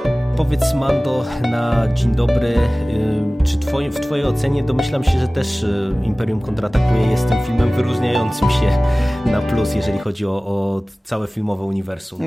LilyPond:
<<
  \new Staff \with { instrumentName = "Five-string banjo" } { \time 6/8 \key b \minor \tempo 4. = 72 d''4 e''8 d''4 fis''8 | d''4 d''8 b'4 r8 | r8 d''8 d''4. fis''8 | g''4. r4. |
r8 fis''8 fis''4. a''8 | b''4. r4. | }
  \new Staff \with { instrumentName = "Mandolin" } { \time 6/8 \key b \minor r2. | r2. | r2. | r2. |
d'16 fis'16 d'16 b'16 d'16 d''16 d'16 fis'16 d'8 d'16 d''16 | d'16 g'16 d'16 b'16 d'16 d''16 d'16 g'16 d'8 d'16 d''16 | }
  \new Staff \with { instrumentName = "Twelve-string acoustic guitar" } { \time 6/8 \key b \minor r2. | r2. | r2. | r2. |
<b, fis b d' fis'>4 <fis b d' fis'>8 <b, fis b d' fis'>4 <b d' fis'>8 | <b, g b d' g'>4 <g b d' g'>8 <b, g b d' g'>4 <b d' g'>8 | }
  \new Staff \with { instrumentName = "Steel-string acoustic guitar" } { \clef bass \time 6/8 \key b \minor << { r8 b8 d'8 fis'4. | r8 g8 b8 d'4.~ | d'8 a8 d'8 fis'4. | r8 g8 b2 |
r8 b8 d'8 fis'4. | r8 g8 b8 d'4. | } \\ { b,4. d4. | b,4. d4. | d,4. d4. | e,4. fis,8 g,8 a,8 |
b,4. d4. | b,4. d4. | } >> }
  \new Staff \with { instrumentName = "Upright bass" } { \clef bass \time 6/8 \key b \minor b,,4. fis,4. | b,,4. d,4. | d,4. a,,4. | e,4. b,,4. |
b,,4. fis,4. | b,,4. d,4. | }
>>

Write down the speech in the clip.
Powiedz Mando na dzień dobry, y, czy twoi, w twojej ocenie domyślam się, że też y, Imperium kontratakuje jest tym filmem wyróżniającym się na plus, jeżeli chodzi o, o całe filmowe uniwersum.